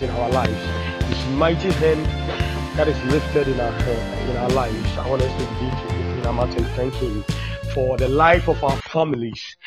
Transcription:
Already playing: F1 F2 C3 F3 A3 C4 F4 A4 C5
0.00 A4 G5
0.13 C4 F4 A4
0.28 F2 C3 F3 A3 C4 F4 C5, snare, open hi-hat
0.33 F3 C4 F4 A4
0.45 F3 A3 C4 F4
0.63 E2 F3 A3 C4 F4
0.68 C4 F4 A4
0.84 C4 F4 A4
0.98 D2 D3 F3 A3 D4 F4 C5 D5, kick, crash
1.02 C4 D4 F4 A4 C5 D5
1.19 C4 F4 A4, snare
1.36 D2 D3 F3 A3 C4 D4 F4
1.41 A4
1.54 C4 F4 A4
1.68 D2 D3 A3 C4 D4 F4, snare, open hi-hat
1.73 F3 F4 A4 D5
1.85 D4 F4
1.89 A3
2.04 D2 F3 C4, muted overdriven electric guitar stroke, kick
2.09 F4 A4 F5
2.19 A3 D4 F4
2.40 D2 D5, kick, open hi-hat
2.55 A3 C4 D4 F4 A4
2.73 D2 D3 F3 A3 C4 D4 F4 A4 C5
2.77 F4
2.90 C4 F4 A4
3.08 D2 D3 F3 A3 C4 D4 F4 A4 C5, snare, open hi-hat
3.12 F4
3.27 A3 D4 F4
3.43 F#1 D3 F3 A3 C4 F4 A4
3.47 D4 F4
3.60 C4 F4 A4
3.78 G1 G2 D3 G3 A#3 D4 G4 A#4 E5, kick, open hi-hat
3.82 A#3 D4 G4 A#4 D5
3.97 G3 A#3 D4 A#4
4.13 G1 G3 A#3 D4 A#4
4.18 D4 G4
4.33 G3 A#3 D4 A#4
4.49 G1 G2 D3 G3 A#3 D4 A#4 D5, snare, open hi-hat
4.53 A#3 D4 G4
4.69 G3 A#3 D4 G4
4.84 E1 G3 A#3 D4 A#4, muted overdriven electric guitar stroke, kick, snare
5.04 G3 A#3 D4 G4
5.19 F1 F2 C3 F3 C4 F4 A4 C5, kick, snare
5.24 A3 C4 F4
5.38 A3 C4 F4 A4, snare
5.42 F3
5.52 F1 F3 A3 C4 F4 A4
5.57 C4 F4
5.70 C4 F4 A4, high tom
5.88 F2 C3 F3 A3 C4 F4 A4, mid tom
5.92 F4
6.07 F3 A3 C4 F4
6.22 A#1 F3 C4 F4 A4, floor tom
6.26 A3 C4 F4
6.39 C4 F4 A4, floor tom
6.58 A1, kick, open hi-hat
6.64 A4
6.93 A1 C#5, open hi-hat
7.28 A1, snare, open hi-hat
7.63 A1, open hi-hat
7.98 A1 C#5, kick, open hi-hat
8.34 A1, kick, open hi-hat
8.53 A4
8.68 A1 A4, snare, open hi-hat

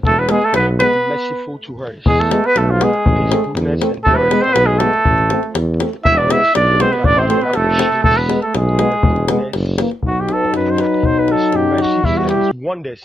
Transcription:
0.03 E1 A3 A4, davul low
0.19 B3 B4
0.29 G#3 B3 G#4, davul high
0.42 A3 A4, davul high
0.54 B1 B4, davul high
0.59 B3
0.79 G#3 B3 B4, davul high
0.93 davul high
2.06 E2 G#3 G#4, davul low
2.20 A3 A4
2.30 G#3 B3, davul high
2.44 B3 B4, davul high
2.56 B1 A3 A4, davul high
2.70 F3 F4
2.80 G#3 B3 G#4, davul high
2.84 G#3
2.94 davul high
3.06 A1, davul low
3.31 A3 C4, davul high
3.44 davul high
3.56 E2, davul high
3.80 A3 C4, davul high
3.94 davul high
4.04 E1 A3 A4, davul low
4.15 B3 B4
4.31 G#3 B3, davul high
4.41 C4 C5, davul high
4.53 B1 B3 B4, davul high
4.66 G#3 G#4
4.79 G#3 A3 B3 A4, davul high
4.93 davul high
5.05 A1, davul low
5.18 davul high
5.30 A3 C4, davul high
5.43 davul high
5.55 E2, davul high
5.79 A3 C4, davul high
5.93 davul high
6.05 E1 E4 E5, davul low
6.17 D4 D5
6.29 G#3 B3 E4 E5, davul high
6.54 B1 D4 D5, davul high
6.79 G#3 B3 C4 C5, davul high
6.92 B3 B4, davul high
7.04 A1 D4 D5, davul low
7.18 C4 C5
7.29 A3 C4, davul high
7.41 B3 B4, davul high
7.53 F1 A4, davul high
7.58 A3
7.78 A3 C4, davul high
7.92 davul high
8.03 E1 A3 A4, davul low
8.17 B3 B4
8.28 G#3 B3, davul high
8.42 A3 A4, davul high
8.55 B1 G#3 G#4, davul high
8.78 G#3 B3, davul high
8.92 davul high
9.03 E1, davul low
9.16 davul high
9.28 G#3 B3, davul high
9.53 F#1, davul high
9.66 davul high
9.78 E3 A#3, davul high
9.91 davul high
10.03 B1 F#3 D#4, davul low
10.07 F#4
10.20 G4
10.29 davul high
10.33 A4
10.53 F#2 B4, davul high
10.71 C5
10.78 B4, davul high
11.03 B1 C5, davul low
11.19 B4
11.28 A4, davul high
11.52 F#2 G4, davul high
11.78 F#4, davul high
12.03 E2 G3 E4, davul low
12.17 F#4
12.29 G4, davul high

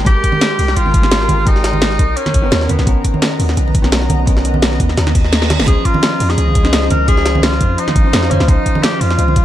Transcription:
Already playing: A#4 G5 C6
0.05 G#1 G#3 C4 G4 A#4, kick, closed hi-hat
0.24 kick, closed hi-hat
0.32 high conga
0.41 snare, closed hi-hat
0.59 C2, closed hi-hat, open hi-hat
0.68 snare
0.76 G#1 F4, closed hi-hat
0.86 high conga
0.94 kick, closed hi-hat
1.02 G#3 C4 G4 A#4, snare
1.12 snare, closed hi-hat
1.21 snare
1.29 G#1, closed hi-hat, high conga
1.45 G#3 C4 D#4 G4 A#4, kick, closed hi-hat
1.56 snare
1.64 snare, closed hi-hat
1.73 high conga
1.82 snare, closed hi-hat
1.91 snare
1.99 B1 B3 D#5 A#5, kick, closed hi-hat
2.17 C#4, closed hi-hat
2.26 snare, high conga
2.34 F#1, kick, closed hi-hat
2.42 D#3 B3 C#4 A#4
2.52 D#2, snare, closed hi-hat
2.61 snare
2.69 D#2 B3, closed hi-hat, high conga
2.79 B1, snare
2.85 B1 D#3 B3 C#4 A#4, kick, closed hi-hat
3.04 kick, closed hi-hat
3.14 high conga
3.22 snare, closed hi-hat
3.40 D#2, closed hi-hat, open hi-hat
3.49 snare
3.57 B1, closed hi-hat
3.68 high conga
3.75 kick, closed hi-hat
3.82 D#3 B3 C#4 A#4, snare
3.92 snare, closed hi-hat
4.02 snare
4.10 B1, closed hi-hat, high conga
4.26 D#3 B3 C#4 A#4, kick, closed hi-hat
4.37 snare
4.45 closed hi-hat
4.54 high conga
4.62 snare, closed hi-hat
4.72 snare
4.80 D#2, kick, closed hi-hat
4.89 snare
4.97 D#2, snare, closed hi-hat, reverse cymbal
5.07 snare, high conga
5.15 kick, closed hi-hat, open hi-hat
5.25 snare
5.33 snare, closed hi-hat
5.42 snare
5.50 snare, closed hi-hat, high conga
5.59 F#1, snare
5.66 C#2 F3 C#4 D#4 G#4 C5 F5, kick, closed hi-hat
5.85 F4, kick, closed hi-hat
5.94 high conga
6.03 snare, closed hi-hat
6.20 F2, closed hi-hat, open hi-hat
6.30 G#4, snare
6.38 C#2, closed hi-hat
6.48 high conga
6.55 kick, closed hi-hat
6.63 F3 C#4 D#4 C5, snare
6.73 snare, closed hi-hat
6.82 snare
6.90 C#2 A#4, closed hi-hat, high conga
7.06 F3 C#4 D#4 G#4 C5, kick, closed hi-hat
7.17 snare
7.26 snare, closed hi-hat
7.35 high conga
7.43 F4, snare, closed hi-hat
7.53 snare
7.61 F2, kick, closed hi-hat
7.78 D#4, closed hi-hat
7.88 snare, high conga
7.96 G#1, kick, closed hi-hat
8.03 F3 C#4 D#4 C5
8.13 F2, snare, closed hi-hat
8.23 snare
8.31 F2 C#4, closed hi-hat, high conga
8.40 C#2 F4, snare
8.47 C#2 F3 C#4 D#4 C5, kick, closed hi-hat
8.66 kick, closed hi-hat
8.75 high conga
8.83 G4, snare, closed hi-hat
9.01 F2 F4, closed hi-hat, open hi-hat
9.10 snare
9.19 C#2, closed hi-hat
9.28 high conga
9.36 kick, closed hi-hat

